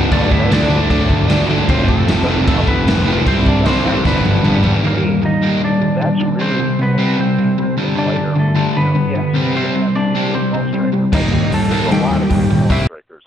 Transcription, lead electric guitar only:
0.00 0.14 B4 medium
0.13 0.31 D4 medium
0.13 0.32 D5 loud
0.32 0.50 E4 medium
0.32 0.52 E5 loud
0.53 0.89 D4 medium
0.53 0.89 D5 medium
0.90 1.46 D4 medium
0.90 1.45 D5 loud
1.70 1.88 C4 medium
1.70 1.89 C5 loud
1.88 2.43 A3 medium
1.88 2.47 A4 medium
2.48 2.67 A3 medium
2.48 2.68 A4 loud
2.68 3.23 B3 medium
2.68 3.27 B4 loud
3.28 3.45 C4 medium
3.28 3.47 C5 loud
3.48 3.66 D4 medium
3.48 3.67 D5 medium
3.66 4.03 C4 medium
3.66 4.06 C5 medium
4.07 4.61 B3 medium
4.07 4.61 B4 medium
4.87 5.22 A#3 medium
4.87 5.25 A#4 medium
5.25 5.60 D#4 medium
5.25 5.61 D#5 medium
5.64 6.38 D4 medium
5.64 6.41 D5 medium
6.41 6.78 C4 medium
6.41 6.82 C5 medium
6.81 7.18 B3 medium
6.81 7.20 B4 medium
7.20 7.75 C4 medium
7.20 7.75 C5 medium
7.99 8.35 D4 medium
7.99 8.39 D5 medium
8.39 8.75 A3 medium
8.39 8.79 A4 medium
8.77 9.52 B3 medium
8.77 9.56 B4 medium
9.57 9.93 C4 medium
9.57 9.97 C5 medium
9.96 10.32 D4 medium
9.96 10.36 D5 loud
10.35 10.90 C4 medium
10.35 10.89 C5 medium
11.14 11.50 D#4 medium
11.14 11.54 D#5 medium
11.54 11.90 A4 medium
11.54 11.93 A5 medium
11.93 12.67 G4 medium
11.93 12.71 G5 loud
12.72 12.87 E4 medium
12.72 12.87 E5 medium

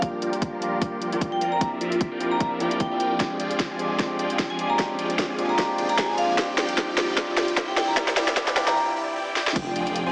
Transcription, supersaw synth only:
0.02 0.20 F4 medium
0.02 0.20 A#4 medium
0.02 0.20 D5 medium
0.02 0.20 G5 loud
0.22 0.50 F3 medium
0.22 0.50 F4 medium
0.22 0.50 A#4 medium
0.22 0.50 D5 medium
0.22 0.50 G5 loud
0.53 0.79 F3 loud
0.53 0.79 F4 medium
0.53 0.79 A#4 medium
0.53 0.79 D5 medium
0.53 0.79 A#5 loud
0.82 1.10 F3 medium
0.82 1.10 F4 medium
0.82 1.10 A#4 medium
0.82 1.10 G5 loud
1.12 1.39 F3 medium
1.12 1.39 F4 medium
1.12 1.39 A#4 medium
1.12 1.39 D5 medium
1.12 1.39 G5 loud
1.41 1.59 F3 medium
1.41 1.59 F4 medium
1.41 1.59 A#4 medium
1.41 1.59 D5 medium
1.41 1.59 A#5 loud
1.61 1.79 E5 loud
1.81 2.09 F3 medium
1.81 2.09 F4 medium
1.81 2.09 A#4 medium
1.81 2.09 D5 medium
1.81 2.09 E5 loud
2.12 2.38 F3 medium
2.12 2.38 F4 medium
2.12 2.38 A#4 medium
2.12 2.38 D5 medium
2.12 2.38 G5 loud
2.41 2.59 F3 medium
2.41 2.59 F4 medium
2.41 2.59 E5 loud
2.60 2.89 F3 loud
2.60 2.89 F4 medium
2.60 2.89 A#4 medium
2.60 2.89 D5 medium
2.60 2.89 G5 loud
2.91 2.98 F3 medium
2.91 2.98 F4 medium
2.91 2.98 A#4 medium
2.91 2.98 D5 medium
2.91 2.98 E5 medium
3.00 3.18 F3 medium
3.00 3.18 F4 medium
3.00 3.18 A#4 medium
3.00 3.18 D5 medium
3.00 3.18 G5 medium
3.20 3.38 F3 medium
3.20 3.38 F4 medium
3.20 3.38 G#4 medium
3.40 3.68 F3 medium
3.40 3.68 F4 medium
3.40 3.68 G#4 medium
3.40 3.68 D5 medium
3.40 3.68 G5 loud
3.71 3.97 F3 medium
3.71 3.97 F4 medium
3.71 3.97 G#4 medium
3.71 3.97 D5 medium
3.71 3.97 G#5 loud
3.99 4.17 F3 medium
3.99 4.17 F4 medium
3.99 4.17 G#4 medium
3.99 4.17 D5 medium
3.99 4.17 G5 medium
4.19 4.48 F3 medium
4.19 4.48 F4 medium
4.19 4.48 G#4 medium
4.19 4.48 D5 medium
4.19 4.48 G5 loud
4.50 4.77 F3 medium
4.50 4.77 F4 medium
4.50 4.77 G#4 medium
4.50 4.77 D5 medium
4.50 4.77 G#5 loud
4.79 4.97 F3 medium
4.79 4.97 F4 medium
4.79 4.97 D5 medium
4.79 4.97 G5 medium
4.99 5.27 F3 medium
4.99 5.27 F4 medium
4.99 5.27 G#4 medium
4.99 5.27 D5 medium
4.99 5.27 G5 loud
5.30 5.56 F3 medium
5.30 5.56 F4 medium
5.30 5.56 G#4 medium
5.30 5.56 D5 medium
5.30 5.56 G#5 loud
5.58 5.76 D5 medium
5.78 6.06 F3 medium
5.78 6.07 F4 medium
5.78 6.06 G#4 medium
5.78 6.07 D5 medium
5.78 6.06 G5 loud
6.09 6.36 F3 medium
6.09 6.36 F4 medium
6.09 6.36 G#4 medium
6.09 6.36 D5 medium
6.09 6.36 G#5 loud
6.58 6.76 F3 medium
6.58 6.76 F4 medium
6.58 6.76 G4 medium
6.58 6.76 D5 medium
6.58 6.76 G5 loud
6.78 6.95 F3 loud
6.78 6.95 G4 medium
6.78 6.95 D5 medium
6.78 6.95 G5 loud
6.97 7.16 F3 medium
6.97 7.16 F4 medium
6.97 7.16 G4 medium
6.97 7.16 D5 medium
6.97 7.16 G5 loud
7.17 7.35 F3 medium
7.17 7.35 F4 medium
7.17 7.35 G4 medium
7.17 7.35 G5 loud
7.37 7.56 F3 medium
7.37 7.56 F4 medium
7.37 7.56 G4 medium
7.37 7.56 D5 medium
7.37 7.56 G5 loud
7.57 7.75 F4 medium
7.57 7.75 G4 medium
7.57 7.75 D5 medium
7.57 7.75 G5 loud
7.77 7.95 E3 medium
7.77 7.95 E4 medium
7.77 7.95 G4 medium
7.77 7.95 D5 medium
7.77 7.95 G5 loud
7.97 8.15 G4 medium
7.97 8.15 D5 medium
8.17 8.34 E3 loud
8.17 8.34 E4 medium
8.17 8.34 G4 medium
8.17 8.34 D5 medium
8.17 8.34 G5 loud
8.37 8.54 E3 loud
8.37 8.54 G4 medium
8.37 8.54 D5 medium
8.37 8.54 G5 loud
8.56 8.74 E3 loud
8.56 8.74 E4 medium
8.56 8.74 G4 medium
8.56 8.74 D5 medium
8.56 8.74 G5 loud
8.76 8.94 E3 medium
8.76 8.94 E4 medium
8.76 8.94 G4 medium
8.76 8.94 D5 medium
8.76 8.94 G5 loud
8.96 9.14 E3 medium
8.96 9.14 E4 medium
8.96 9.14 G4 medium
8.96 9.14 D5 medium
8.96 9.14 G5 loud
9.16 9.34 E3 medium
9.16 9.34 E4 medium
9.16 9.34 G4 medium
9.16 9.34 D5 medium
9.16 9.34 G5 loud
9.36 9.54 E3 loud
9.36 9.54 E4 medium
9.36 9.54 G4 medium
9.36 9.54 D5 medium
9.36 9.54 G5 loud
9.56 9.74 F3 medium
9.56 9.74 F4 medium
9.56 9.74 G#4 medium
9.76 10.04 F3 medium
9.76 10.04 F4 medium
9.76 10.04 G#4 medium
9.76 10.04 D5 medium
9.76 10.04 G5 loud
10.06 10.12 F3 medium
10.06 10.12 F4 medium
10.06 10.12 G#4 medium
10.06 10.12 D5 medium
10.06 10.12 G#5 loud

